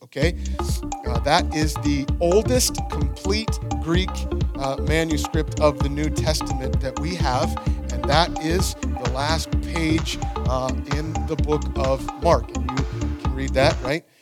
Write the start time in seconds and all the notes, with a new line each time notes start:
0.22 D2 D4 D5, kick
0.36 C2
0.45 closed hi-hat
0.59 D2 F4, cowbell
0.69 kick
0.83 D1 D4
0.92 closed hi-hat, low woodblock
1.06 D2 A4
1.15 F2, kick, cowbell
1.39 D2 D4, closed hi-hat
1.52 low woodblock
1.62 A4, kick
1.76 mid tom, cowbell
1.85 D2 D4, closed hi-hat
2.08 D2 D4, kick
2.22 C2
2.32 closed hi-hat, cowbell
2.45 D2 F4, mid tom
2.55 kick
2.69 D1 D4
2.78 kick, closed hi-hat, low woodblock
2.92 D2 A4, cowbell
3.01 F2, kick
3.25 D2 D4, closed hi-hat
3.48 A4, kick, cowbell
3.62 mid tom
3.71 D2 D4, closed hi-hat, low woodblock
3.94 D2 D4 C5, kick
4.08 C2, cowbell
4.18 closed hi-hat
4.31 D2 F4
4.41 kick
4.55 D1 D4
4.64 closed hi-hat, cowbell, low woodblock
4.78 D2 A4
4.87 F2, kick
5.11 D2 D4, closed hi-hat
5.25 cowbell, low woodblock
5.34 A4, kick
5.48 mid tom
5.57 D2 D4, closed hi-hat
5.80 D2 D4, kick, cowbell
5.94 C2
6.04 closed hi-hat
6.17 D2 F4, mid tom
6.27 kick
6.41 D1 D4, cowbell
6.50 kick, closed hi-hat, low woodblock
6.64 D2 A4
6.73 F2, kick
6.97 D2 D4, closed hi-hat, cowbell
7.10 C4
7.20 E4, kick
7.34 mid tom
7.43 D2 A3, closed hi-hat, low woodblock
7.57 cowbell
7.66 D2 D4 D5, kick
7.80 C2
7.90 closed hi-hat
8.03 D2 F4, cowbell
8.13 kick, clap
8.27 D1 D4
8.36 closed hi-hat, low woodblock
8.50 D2 A4
8.59 F2, kick, cowbell
8.83 D2 C4, closed hi-hat
8.96 low woodblock
9.06 A4, kick, clap
9.20 mid tom, cowbell
9.29 D2 D4, closed hi-hat
9.53 D2 D4, kick
9.66 C2
9.76 closed hi-hat, cowbell
9.89 D2 F4, mid tom
9.99 kick, clap
10.13 D1 D4
10.22 kick, closed hi-hat, low woodblock
10.36 D2 A4, cowbell
10.46 F2, kick
10.69 D2 C4, closed hi-hat
10.92 A4, kick, clap, cowbell
11.06 mid tom
11.15 D2 D4, closed hi-hat, low woodblock
11.39 D2 D4 F4, kick
11.52 C2, cowbell
11.62 closed hi-hat
11.76 D2 F4
11.85 kick, clap
11.99 D1 D4
12.08 closed hi-hat, cowbell, low woodblock
12.22 D2 A4
12.32 F2, kick
12.55 D2 C4, closed hi-hat
12.69 cowbell, low woodblock
12.78 A4, kick, clap
12.92 mid tom
13.01 D2 D4, closed hi-hat
13.25 D2 D4, kick, cowbell
13.38 C2
13.48 closed hi-hat
13.62 D2 F4, mid tom
13.71 kick, clap
13.85 D1 D4, cowbell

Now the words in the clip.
okay? Uh, that is the oldest complete Greek uh, manuscript of the New Testament that we have, and that is the last page uh, in the book of Mark. And you can read that, right?